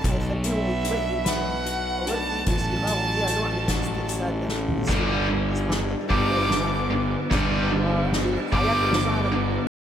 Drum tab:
CC |------------|------------|x-----------|------------|
RD |------------|------------|--x-x-x-x-x-|x-x-x-x-x-x-|
HH |x-x-x-x-x-x-|x-x-x-x-x---|------------|------------|
SD |------o-----|------o---o-|o---o---o---|o---o---o---|
FT |------------|-----------o|------------|------------|
BD |o-----------|o-----o-----|o-----o-----|o-----o-----|